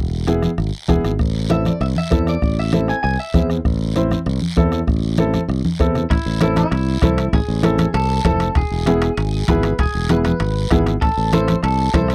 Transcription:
Already playing: fingered electric bass E1
0.27 upright piano B3 E4 G#4, bombo rim, high conga, short guiro
0.42 bombo rim, high conga, short guiro
0.58 fingered electric bass G#1, bombo rim, high conga, long guiro
0.88 fingered electric bass E1, upright piano B3 E4 G#4, bombo low, bombo rim, high conga, short guiro
1.04 fingered electric bass G#1, bombo rim, short guiro
1.19 fingered electric bass A1, bombo low, bombo rim, high conga, long guiro
1.49 upright piano C4 E4 A4, clean electric guitar E5, bombo rim, high conga, short guiro
1.65 clean electric guitar D5, bombo rim, high conga, short guiro
1.80 fingered electric bass C2, clean electric guitar E5, bombo rim, high conga, long guiro
1.96 clean electric guitar E5, high conga
2.10 fingered electric bass E2, upright piano C4 E4 A4, bombo low, bombo rim, high conga, short guiro
2.27 clean electric guitar D5, bombo rim, short guiro
2.42 fingered electric bass A1, bombo low, bombo rim, high conga, long guiro
2.59 clean electric guitar E5
2.73 upright piano C4 E4 A4, bombo rim, high conga, short guiro
2.88 clean electric guitar G#5, bombo rim, short guiro
3.03 fingered electric bass C2, clean electric guitar G#5, bombo rim, high conga, long guiro
3.20 clean electric guitar E5
3.34 fingered electric bass E2, upright piano C4 E4 G#4, bombo low, bombo rim, high conga, short guiro
3.50 bombo rim, short guiro
3.65 fingered electric bass A1, bombo low, bombo rim, high conga, long guiro
3.96 upright piano C4 E4 C5, bombo rim, high conga, short guiro
4.11 bombo rim, high conga, short guiro
4.26 fingered electric bass C2, bombo rim, high conga, long guiro
4.41 high conga
4.56 fingered electric bass E2, upright piano C4 E4 A4, bombo low, bombo rim, high conga, short guiro
4.72 bombo rim, short guiro
4.87 fingered electric bass A1, bombo low, bombo rim, high conga, long guiro
5.18 upright piano C4 E4 A4, bombo rim, high conga, short guiro
5.34 bombo rim, high conga, short guiro
5.48 fingered electric bass C2, bombo rim, long guiro
5.65 high conga
5.80 fingered electric bass E2, upright piano C4 E4 A4, bombo low, bombo rim, short guiro
5.95 bombo rim, low conga, short guiro
6.10 fingered electric bass A1, clean electric guitar E4, bombo low, bombo rim, high conga, high timbale, long guiro
6.26 fingered electric bass A1
6.41 upright piano C4 E4 A4, clean electric guitar E4, bombo rim, high conga, high timbale, short guiro
6.56 clean electric guitar E4, bombo rim, high conga, high timbale, short guiro
6.71 fingered electric bass C2, bombo rim, high conga, high timbale, long guiro
7.02 fingered electric bass C2, upright piano C4 E4 A4, bombo low, bombo rim, high conga, high timbale, short guiro
7.18 bombo rim, high timbale, short guiro
7.33 fingered electric bass A1, clean electric guitar G#4, bombo low, bombo rim, high conga, high timbale, long guiro
7.48 fingered electric bass A1
7.63 upright piano C4 E4 A4, bombo rim, high conga, high timbale, short guiro
7.78 bombo rim, high conga, high timbale, short guiro
7.94 fingered electric bass C2, clean electric guitar A4, bombo rim, high conga, high timbale, long guiro
8.25 fingered electric bass F1, upright piano C4 E4 A4, clean electric guitar A4, bombo low, bombo rim, high conga, high timbale, short guiro
8.40 bombo rim, high timbale, short guiro
8.55 fingered electric bass E1, clean electric guitar G#4, bombo low, bombo rim, high conga, high timbale, long guiro
8.71 fingered electric bass E1
8.86 upright piano B3 E4 G#4, bombo rim, high conga, high timbale, short guiro
9.02 bombo rim, high timbale, short guiro
9.17 fingered electric bass G#1, bombo rim, high conga, high timbale, long guiro
9.48 fingered electric bass G#1, upright piano B3 E4 G#4, clean electric guitar B4, bombo low, bombo rim, high conga, high timbale, short guiro
9.63 bombo rim, high timbale, short guiro
9.79 fingered electric bass E1, clean electric guitar G#4, bombo low, bombo rim, high conga, high timbale, long guiro
9.95 fingered electric bass E1
10.09 upright piano B3 E4 G#4, clean electric guitar B4, bombo rim, high conga, high timbale, short guiro
10.25 clean electric guitar B4, bombo rim, high conga, high timbale, short guiro
10.40 fingered electric bass G#1, bombo rim, high conga, high timbale, long guiro
10.71 fingered electric bass G#1, upright piano B3 E4 G#4, bombo low, bombo rim, high conga, high timbale, low timbale, short guiro
10.86 bombo rim, high timbale, short guiro
11.01 fingered electric bass A1, clean electric guitar A4, bombo low, bombo rim, high conga, high timbale, long guiro
11.18 fingered electric bass A1
11.33 upright piano C4 E4 A4, clean electric guitar C5, bombo rim, high conga, high timbale, short guiro
11.48 bombo rim, high conga, high timbale, short guiro
11.63 fingered electric bass C2, clean electric guitar A4, bombo rim, high timbale, long guiro
11.94 fingered electric bass C2, upright piano C4 E4 A4, clean electric guitar C5, bombo low, bombo rim, high conga, high timbale, low timbale, short guiro
12.08 bombo rim, high timbale, short guiro

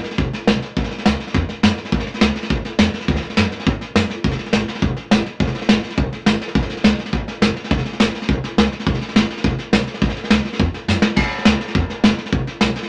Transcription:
0.04 snare
0.11 snare
0.18 upright bass E1, kick, snare
0.33 muted upright bass stroke, snare
0.47 upright bass B1, snare, hi-hat pedal
0.62 muted upright bass stroke, snare
0.76 upright bass A1, kick, snare
0.84 snare
0.91 snare
0.98 snare
1.06 upright bass C#2, snare, hi-hat pedal
1.20 muted upright bass stroke, snare
1.27 snare
1.34 upright bass E2, kick, snare
1.49 snare
1.63 upright bass F#2, snare, hi-hat pedal
1.78 muted upright bass stroke, snare
1.85 snare
1.92 upright bass A1, kick, snare
1.99 snare
2.07 muted upright bass stroke, snare
2.14 snare
2.21 upright bass C#2, snare, hi-hat pedal
2.36 muted upright bass stroke, snare
2.43 snare
2.50 upright bass A1, kick, snare
2.65 muted upright bass stroke, snare
2.79 upright bass E2, snare, hi-hat pedal
2.93 muted upright bass stroke, snare
3.01 snare
3.08 upright bass D2, kick, snare
3.16 snare
3.22 muted upright bass stroke, snare
3.30 snare
3.37 upright bass F#2, snare, hi-hat pedal
3.52 snare
3.60 snare
3.66 upright bass A2, kick, snare
3.81 muted upright bass stroke, snare
3.95 upright bass F#2, snare, hi-hat pedal
4.10 snare
4.24 upright bass E1, kick, snare
4.31 snare
4.39 muted upright bass stroke, snare
4.46 snare
4.53 upright bass G#1, snare, hi-hat pedal
4.68 snare
4.75 snare
4.82 upright bass E1, kick, snare
4.96 muted upright bass stroke, snare
5.11 upright bass G#1, snare, hi-hat pedal
5.26 snare
5.40 upright bass E1, kick, snare
5.47 snare
5.55 snare
5.62 snare
5.69 upright bass G#1, snare, hi-hat pedal
5.83 snare
5.90 snare
5.97 upright bass B1, kick, snare
6.12 muted upright bass stroke, snare
6.26 upright bass G#1, snare, hi-hat pedal
6.41 muted upright bass stroke, snare
6.48 snare
6.55 upright bass A1, kick, snare
6.62 snare
6.69 muted upright bass stroke, snare
6.77 snare
6.84 upright bass C#2, snare, hi-hat pedal
6.99 snare
7.05 snare
7.13 upright bass A1, kick, snare
7.26 muted upright bass stroke, snare
7.41 upright bass F#1, snare, hi-hat pedal
7.56 snare
7.64 snare
7.71 upright bass E1, kick, snare
7.78 snare
7.85 snare
7.93 snare
8.00 upright bass G#1, snare, hi-hat pedal
8.15 snare
8.22 snare
8.29 upright bass B1, kick, snare
8.43 muted upright bass stroke, snare
8.57 upright bass C#2, snare, hi-hat pedal
8.72 snare
8.80 snare
8.86 upright bass E1, kick, snare
8.94 snare
9.01 muted upright bass stroke, snare
9.09 snare
9.15 upright bass G#1, snare, hi-hat pedal
9.30 snare
9.37 snare
9.44 upright bass E1, kick, snare
9.58 muted upright bass stroke, snare
9.72 upright bass B1, snare, hi-hat pedal
9.86 muted upright bass stroke, snare
9.94 snare
10.02 upright bass A1, kick, snare
10.09 snare
10.16 muted upright bass stroke, snare
10.24 snare
10.30 upright bass C#2, snare, hi-hat pedal
10.45 muted upright bass stroke, snare
10.53 snare
10.59 upright bass E2, kick, snare
10.74 muted upright bass stroke, snare
10.88 upright bass F#2, snare, hi-hat pedal
11.02 muted upright bass stroke, snare
11.16 upright bass A1, kick, snare, crash
11.31 muted upright bass stroke, snare
11.38 snare
11.45 upright bass C#2, snare, hi-hat pedal
11.61 snare
11.68 snare
11.75 upright bass E2, kick, snare
11.89 muted upright bass stroke, snare
12.03 upright bass F#1, snare, hi-hat pedal
12.18 muted upright bass stroke, snare
12.26 snare
12.32 upright bass E1, kick, snare
12.47 muted upright bass stroke, snare
12.61 upright bass B1, snare, hi-hat pedal
12.76 muted upright bass stroke, snare
12.83 snare

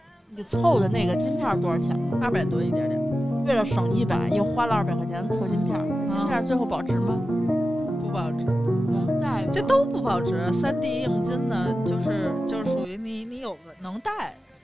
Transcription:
0.53 synth pluck A#2, analog synth pad C#3 A#3 C#4 F4, nylon-string guitar A#3 A#4
0.73 synth pluck C#3, nylon-string guitar F#3 F#4
0.93 nylon-string guitar F3 F4, synth pluck A#3
1.13 nylon-string guitar D#4 D#5
1.52 synth pluck C#3, nylon-string guitar F3 F4
1.73 synth pluck A#3
2.12 synth pluck A#2, nylon-string guitar A#3 A#4
2.32 synth pluck C#3, nylon-string guitar F#3 F#4
2.52 nylon-string guitar F3 F4, synth pluck A#3
2.72 nylon-string guitar D#4 D#5
3.11 synth pluck C#3, nylon-string guitar C#4 C#5
3.31 synth pluck A#3
3.71 synth pluck A#2, analog synth pad C#3 A#3 A#4, nylon-string guitar A#3 A#4
3.90 synth pluck C#3, nylon-string guitar F#3 F#4
4.11 nylon-string guitar F3 F4, synth pluck A#3
4.31 nylon-string guitar D#4 D#5
4.70 synth pluck C#3, nylon-string guitar F3 F4
4.91 synth pluck A#3
5.30 synth pluck C3, analog synth pad F3 A3 F4, nylon-string guitar A3 A4
5.50 synth pluck F3, nylon-string guitar F3 F4
5.70 synth pluck A3, nylon-string guitar D#4 D#5
5.90 nylon-string guitar C#4 C#5
6.29 synth pluck F3, nylon-string guitar C4 C5
6.50 synth pluck C4
6.89 synth pluck A#2, analog synth pad C#3 A#3 C#4, nylon-string guitar A#3 A#4
7.09 synth pluck C#3, nylon-string guitar F#3 F#4
7.29 nylon-string guitar F3 F4, synth pluck A#3
7.48 nylon-string guitar D#4 D#5
7.88 synth pluck C#3, nylon-string guitar F3 F4
8.08 synth pluck A#3
8.48 synth pluck A#2, nylon-string guitar A#3 A#4
8.68 synth pluck C#3, nylon-string guitar F#3 F#4
8.88 nylon-string guitar F3 F4, synth pluck A#3
9.08 nylon-string guitar D#4 D#5
9.47 synth pluck C#3, nylon-string guitar C#4 C#5
9.67 synth pluck A#3
10.07 synth pluck A#2, nylon-string guitar A#3 A#4, analog synth pad A#4
10.26 synth pluck C#3, nylon-string guitar F#3 F#4
10.47 nylon-string guitar F3 F4, synth pluck A#3
10.67 nylon-string guitar D#4 D#5
11.06 synth pluck C#3, nylon-string guitar F3 F4
11.26 synth pluck A#3
11.65 synth pluck C3, analog synth pad F3 A3 F4, nylon-string guitar A3 A4
11.86 synth pluck F3, nylon-string guitar F3 F4
12.05 synth pluck A3, nylon-string guitar D#4 D#5
12.25 nylon-string guitar C#4 C#5
12.65 synth pluck F3, nylon-string guitar C4 C5

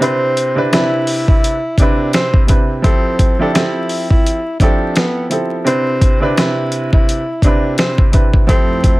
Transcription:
0.00 upright piano C3 C4 D4 E4 B4, tenor saxophone C4, closed hi-hat
0.37 closed hi-hat
0.55 upright piano C3 C4 D4 E4 B4, tenor saxophone D4
0.72 upright piano C3 C4 D4 E4 B4, tenor saxophone E4, snare, closed hi-hat
1.07 open hi-hat
1.28 tenor saxophone E4, kick
1.44 closed hi-hat
1.78 upright piano C3 C4 D4, tenor saxophone D4, kick, closed hi-hat
1.82 upright piano E4 B4
2.13 tenor saxophone C4, snare, closed hi-hat
2.34 kick
2.47 upright piano C3 C4 D4 E4 B4, kick, closed hi-hat
2.82 upright piano F3 C4 E4 G4 A4, tenor saxophone C4, kick, closed hi-hat
3.19 kick, closed hi-hat
3.39 upright piano F3 C4 E4 G4 A4, tenor saxophone D4
3.54 upright piano F3 C4 E4 G4 A4, tenor saxophone E4, snare, closed hi-hat
3.89 open hi-hat
4.10 tenor saxophone E4, kick
4.26 closed hi-hat
4.59 upright piano F3 C4 E4 G4 A4, tenor saxophone D4, kick, closed hi-hat
4.96 tenor saxophone B3, snare, closed hi-hat
5.29 upright piano F3 C4 E4 G4 A4, closed hi-hat
5.64 upright piano C3 C4 D4 E4 B4, tenor saxophone C4, closed hi-hat
6.01 kick, closed hi-hat
6.20 upright piano C3 C4 D4 E4 B4, tenor saxophone D4
6.37 upright piano C3 C4 D4 E4 B4, tenor saxophone E4, snare, closed hi-hat
6.72 closed hi-hat
6.93 tenor saxophone E4, kick
7.09 closed hi-hat
7.42 upright piano C3 C4 D4, tenor saxophone D4, kick, closed hi-hat
7.46 upright piano E4 B4
7.78 tenor saxophone C4, snare, closed hi-hat
7.98 kick
8.12 upright piano C3 C4 D4 E4 B4, kick, closed hi-hat
8.34 kick
8.47 analog synth pad F2 A3 E4, upright piano F3 C4 E4 G4 A4, tenor saxophone C4, kick, closed hi-hat
8.84 kick, closed hi-hat

